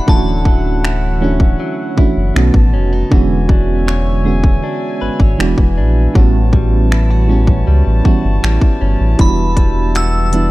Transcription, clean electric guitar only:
0.00 0.15 G3 medium
0.00 0.87 D4 medium
0.00 0.15 F#4 medium
0.08 2.43 D3 medium
0.46 1.59 F#3 medium
0.84 1.97 E4 medium
1.22 2.43 C#4 medium
1.60 3.15 F#3 medium
1.98 2.43 E4 medium
2.36 3.19 B2 medium
2.74 2.93 C#4 medium
2.93 3.19 D#4 medium
3.12 5.39 E3 medium
3.50 4.62 D4 medium
3.88 5.01 C#5 medium
4.25 5.47 G#4 medium
4.64 5.47 D4 medium
5.01 5.21 B4 medium
5.21 5.47 C#5 medium
5.40 7.14 E3 medium
5.78 6.23 D4 medium
6.15 9.19 A2 medium
6.53 7.67 G3 medium
6.91 7.11 E4 medium
7.11 8.04 F#4 medium
7.29 8.80 C#4 medium
7.67 8.43 G3 medium
8.05 9.60 F#4 medium
8.43 9.57 G3 medium
8.81 9.27 C#4 medium
9.19 10.50 E3 medium
9.57 10.50 G3 medium
9.95 10.50 F#4 medium
10.33 10.50 D4 medium

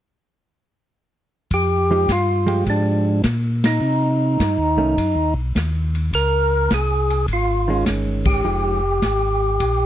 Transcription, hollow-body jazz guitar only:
1.91 2.07 F3 medium
1.91 2.07 G#3 medium
1.91 2.07 D#4 medium
1.91 2.08 G4 medium
2.47 3.20 F3 medium
2.47 3.20 G#3 medium
2.47 3.20 G4 medium
4.78 4.95 D#3 medium
4.78 4.95 A3 medium
4.78 4.95 C#4 medium
7.68 8.41 D#3 medium
7.68 8.41 G#3 medium
7.68 8.42 C#4 medium
8.44 8.80 F3 soft
8.44 8.80 G#3 soft
8.44 8.80 D#4 soft
8.44 8.80 G4 soft

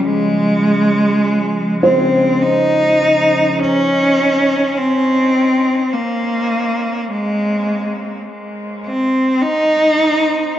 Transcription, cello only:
0.04 1.81 G#3 loud
1.83 2.44 C4 medium
2.42 3.61 D#4 loud
3.59 4.78 C#4 loud
4.77 5.95 C4 medium
5.93 7.10 A#3 medium
7.10 8.25 G#3 medium
8.86 9.43 C4 medium
9.42 10.58 D#4 loud

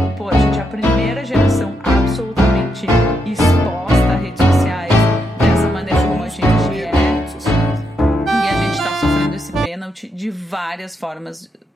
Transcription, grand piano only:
0.31 0.54 C#2 medium
0.31 0.53 C#3 medium
0.31 0.54 F#3 medium
0.31 0.53 A3 medium
0.31 0.54 F#4 medium
0.83 1.05 C2 medium
0.83 1.05 C3 medium
0.83 1.05 G3 medium
0.83 1.05 A#3 medium
0.83 1.05 E4 medium
1.34 1.56 G1 medium
1.34 1.56 G2 medium
1.34 1.56 C3 medium
1.34 1.56 G3 medium
1.34 1.56 A#3 medium
1.34 1.56 E4 medium
1.86 2.08 C2 medium
1.86 2.08 C3 medium
1.86 2.08 G3 medium
1.86 2.08 A3 medium
1.86 2.08 F4 medium
2.38 2.60 C2 medium
2.38 2.60 C3 medium
2.38 2.59 G3 medium
2.38 2.59 A3 medium
2.38 2.59 F4 medium
2.88 3.10 A#1 medium
2.88 3.10 A#2 medium
2.88 3.10 D3 medium
2.88 3.09 A3 medium
2.88 3.10 A#3 medium
2.88 3.10 F4 medium
3.38 3.61 F1 medium
3.38 3.60 F2 medium
3.38 3.60 D3 medium
3.38 3.60 A3 medium
3.38 3.61 A#3 medium
3.38 3.61 F4 medium
3.90 4.11 B1 medium
3.90 4.11 B2 medium
3.90 4.11 D3 medium
3.90 4.11 F#3 medium
3.90 4.11 B3 medium
3.90 4.11 F#4 medium
4.40 4.61 F#1 medium
4.40 4.61 F#2 medium
4.40 4.61 D3 medium
4.40 4.61 F#3 medium
4.40 4.61 B3 medium
4.40 4.61 F#4 medium
4.90 5.12 A1 medium
4.90 5.12 A2 medium
4.90 5.12 C#3 medium
4.90 5.12 G3 medium
4.90 5.12 A3 medium
4.90 5.12 E4 medium
5.40 5.62 E1 medium
5.40 5.62 E2 medium
5.40 5.62 C#3 medium
5.40 5.62 G3 medium
5.40 5.62 A3 medium
5.40 5.62 E4 medium
5.91 6.12 D2 medium
5.91 6.13 D3 medium
5.91 6.12 F#3 medium
5.91 6.13 A3 medium
5.91 6.13 F#4 medium
6.42 6.64 A1 medium
6.42 6.64 A2 medium
6.42 6.63 D3 medium
6.42 6.64 F#3 medium
6.42 6.64 A3 medium
6.42 6.64 F#4 medium
6.93 7.15 D2 medium
6.93 7.15 D3 medium
6.93 7.15 F#3 medium
6.93 7.15 A3 medium
6.93 7.15 F#4 medium
7.45 7.68 A1 medium
7.45 7.68 A2 medium
7.45 7.68 D3 medium
7.45 7.68 F#3 medium
7.45 7.68 A3 medium
7.45 7.68 F#4 medium
7.98 8.20 D2 medium
7.98 8.20 D3 medium
7.98 8.20 F3 medium
7.98 8.20 A3 soft
7.98 8.20 E4 medium
8.50 8.72 A1 soft
8.50 8.72 A2 soft
8.50 8.72 D3 soft
8.50 8.72 F3 soft
8.50 8.72 A3 soft
8.50 8.72 E4 soft
9.02 9.24 D2 medium
9.02 9.24 D3 medium
9.02 9.24 F3 medium
9.02 9.24 A3 medium
9.02 9.24 E4 medium
9.53 9.66 A1 soft
9.53 9.66 A2 soft
9.53 9.66 D3 soft
9.53 9.66 F3 soft
9.53 9.66 A3 soft
9.53 9.66 E4 soft

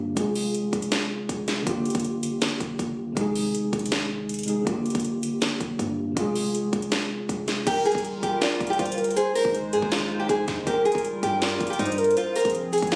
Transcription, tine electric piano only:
0.00 0.11 D3 medium
0.00 0.13 A#3 medium
0.00 0.14 F4 medium
0.00 0.16 G4 medium
0.12 1.61 C3 medium
0.12 1.63 G#3 medium
0.18 1.64 F4 medium
0.18 1.66 G#4 medium
1.62 3.11 D3 medium
1.62 3.13 A#3 medium
1.68 3.14 F4 medium
1.68 3.16 G4 medium
3.12 4.43 C3 medium
3.12 4.45 G#3 medium
3.18 4.46 D#4 medium
3.18 4.47 G#4 medium
4.45 4.65 C3 medium
4.45 4.66 G#3 medium
4.45 4.67 D#4 medium
4.49 4.67 G#4 medium
4.62 6.11 D3 medium
4.62 6.13 A#3 medium
4.68 6.14 F4 medium
4.68 6.16 G4 medium
6.12 7.61 C3 medium
6.12 7.63 G#3 medium
6.18 7.64 F4 medium
6.18 7.66 G#4 loud

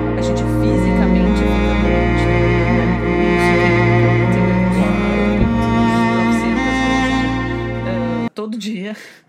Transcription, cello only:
0.68 1.28 F#3 medium
1.26 1.86 G#3 medium
1.85 3.03 F3 medium
3.03 4.23 F3 loud
4.22 4.81 F#3 medium
4.80 5.39 G#3 medium
5.38 6.57 A#3 loud
6.56 7.44 C4 loud
7.75 8.28 A#3 loud

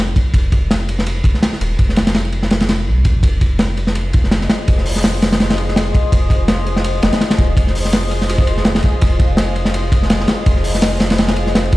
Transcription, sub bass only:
0.00 0.15 F1 loud
0.34 1.23 F1 loud
1.24 1.33 F1 medium
1.61 1.77 D#1 loud
1.79 2.88 F1 loud
2.87 3.13 C2 medium
3.15 3.22 A#1 medium
3.23 4.48 F1 loud
4.68 5.93 F1 medium
6.12 7.01 F1 loud
7.03 7.12 F1 medium
7.38 7.55 D#1 loud
7.57 8.82 F1 loud
9.02 10.27 F1 loud
10.46 11.71 F1 loud

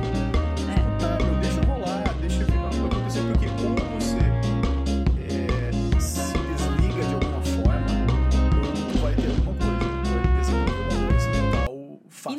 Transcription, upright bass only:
0.00 0.28 A#1 medium
0.34 0.70 D#2 medium
0.77 1.13 G#1 loud
1.20 1.56 C2 loud
1.63 1.99 D#2 medium
2.05 2.42 C2 medium
2.49 2.85 C#2 loud
2.92 3.28 A#1 medium
3.35 3.71 G#1 medium
3.78 4.21 F1 medium
4.21 4.57 A#1 loud
4.63 5.00 C#2 medium
5.07 5.43 F2 medium
5.49 5.86 A#1 medium
5.92 6.29 D#2 loud
6.35 6.72 C#2 medium
6.79 7.15 A#1 medium
7.21 7.58 D#2 medium
7.65 8.08 G#1 loud
8.08 8.45 C2 medium
8.52 8.88 D#2 medium
8.94 9.31 G#1 medium
9.38 9.57 C#2 medium
9.61 9.78 A#1 medium
9.80 10.17 C2 medium
10.24 10.61 C#2 medium
10.66 11.03 F1 medium
11.11 11.30 A#1 loud
11.33 11.50 G#1 medium
11.53 11.67 C2 medium

